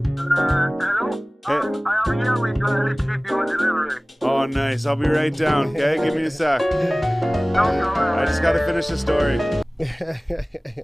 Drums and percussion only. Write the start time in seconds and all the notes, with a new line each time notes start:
0.17 closed hi-hat
0.36 closed hi-hat
0.49 closed hi-hat
0.80 closed hi-hat
1.12 closed hi-hat
1.43 closed hi-hat
1.62 closed hi-hat
1.74 closed hi-hat
2.05 closed hi-hat
2.24 closed hi-hat
2.36 closed hi-hat
2.67 closed hi-hat
2.98 closed hi-hat
3.28 closed hi-hat
3.47 closed hi-hat
3.59 closed hi-hat
3.90 closed hi-hat
4.09 closed hi-hat
4.21 closed hi-hat
4.52 closed hi-hat
4.71 closed hi-hat
4.84 closed hi-hat
5.14 closed hi-hat
5.34 closed hi-hat
5.46 closed hi-hat
5.78 closed hi-hat
5.97 closed hi-hat
6.10 closed hi-hat
6.39 closed hi-hat
6.59 closed hi-hat
6.71 ride
7.03 hi-hat pedal, ride
7.22 ride
7.34 ride
7.64 hi-hat pedal, ride
7.84 ride
7.95 ride
8.26 snare, hi-hat pedal, ride
8.46 kick
8.58 ride
8.88 hi-hat pedal, ride
9.08 ride
9.20 ride
9.39 snare
9.52 snare, hi-hat pedal, ride